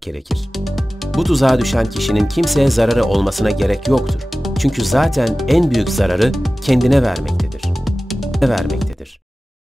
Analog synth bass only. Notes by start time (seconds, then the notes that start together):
0.31 G1
0.54 G1
0.67 G1
0.78 G1
1.02 G1
1.14 F1
1.25 G1
1.49 G1
1.61 G1
1.73 G1
1.96 G1
2.08 G1
2.20 G1
2.44 G1
2.56 G1
2.67 G1
2.91 G1
3.03 F1
3.14 G1
3.38 G1
3.50 G1
3.62 G1
3.85 G1
3.98 G1
4.09 F1
4.32 F1
4.45 F1
4.56 F1
4.80 F1
4.92 D#1
5.03 F1
5.27 F1
5.39 F1
5.51 F1
5.74 F1
5.87 F1
5.98 F1
6.22 F1
6.34 F1
6.45 F1
6.69 F1
6.81 D#1
6.92 F2
7.16 F1
7.28 F2
7.40 F1
7.63 F2
7.75 F1
7.87 D#1
8.10 D#1
8.23 D#1
8.34 D#1
8.58 D#1
8.70 A#1
8.81 D#1